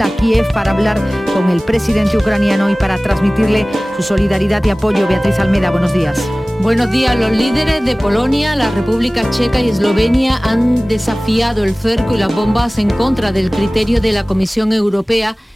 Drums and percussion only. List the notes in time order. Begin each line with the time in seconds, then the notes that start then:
0.04 snare, closed hi-hat
0.19 kick
0.34 kick, closed hi-hat
0.50 kick, closed hi-hat
0.65 kick, closed hi-hat
0.80 closed hi-hat
0.96 closed hi-hat
1.10 closed hi-hat
1.26 snare, closed hi-hat
1.58 closed hi-hat
1.73 closed hi-hat
1.89 closed hi-hat
2.04 closed hi-hat
2.20 kick, snare, closed hi-hat
2.35 closed hi-hat
2.50 snare, closed hi-hat
2.80 kick, closed hi-hat
2.96 closed hi-hat
3.11 kick, closed hi-hat
3.43 closed hi-hat
3.56 closed hi-hat
3.73 snare, closed hi-hat
3.88 closed hi-hat
4.03 closed hi-hat
4.18 kick, closed hi-hat
4.33 closed hi-hat
4.49 closed hi-hat
4.64 kick, snare, closed hi-hat
4.79 closed hi-hat
4.95 snare
5.25 mid tom
5.40 floor tom
5.55 kick, closed hi-hat
5.86 closed hi-hat
6.00 closed hi-hat
6.18 snare
6.32 closed hi-hat
6.47 closed hi-hat
6.62 closed hi-hat
6.77 closed hi-hat
6.92 closed hi-hat
7.08 kick, closed hi-hat
7.23 closed hi-hat
7.39 snare
7.69 kick, closed hi-hat
7.85 closed hi-hat
8.00 kick, closed hi-hat
8.32 closed hi-hat
8.45 closed hi-hat
8.63 snare
8.77 closed hi-hat
8.92 closed hi-hat
9.07 closed hi-hat
9.22 closed hi-hat
9.38 closed hi-hat
9.53 kick, closed hi-hat
9.68 closed hi-hat
9.84 snare
9.98 kick
10.14 kick, closed hi-hat
10.30 kick, closed hi-hat
10.45 kick, closed hi-hat
10.61 closed hi-hat
10.76 closed hi-hat
10.91 closed hi-hat
11.08 snare
11.23 closed hi-hat
11.38 closed hi-hat
11.52 closed hi-hat
11.67 closed hi-hat
11.82 closed hi-hat
11.98 kick, closed hi-hat
12.13 closed hi-hat
12.29 snare
12.59 kick, closed hi-hat
12.76 closed hi-hat
12.90 kick, closed hi-hat
13.22 closed hi-hat
13.35 closed hi-hat
13.53 snare
13.67 closed hi-hat
13.82 closed hi-hat
13.97 kick, closed hi-hat
14.13 closed hi-hat
14.28 closed hi-hat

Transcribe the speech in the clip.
a Kiev, para hablar con el presidente ucraniano y para transmitirle su solidaridad y apoyo. Beatriz Almeda, buenos días. Buenos días. Los líderes de Polonia, la República Checa y Eslovenia han desafiado el cerco y las bombas en contra del criterio de la Comisión Europea